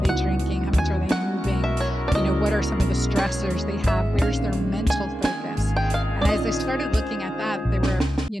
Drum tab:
HH |x-x-x-x-x-x-|x-x-x-x-x-x-|x-x-x-x-x-x-|x-x-x-------|
SD |------o-----|------o-----|------o-----|---------ooo|
BD |o---o-------|o---o-----o-|o---o-------|o---o-------|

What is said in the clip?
they drinking? How much are they moving? You know what are some of the stressors they have? Where's their mental focus? And as i started looking at that there were you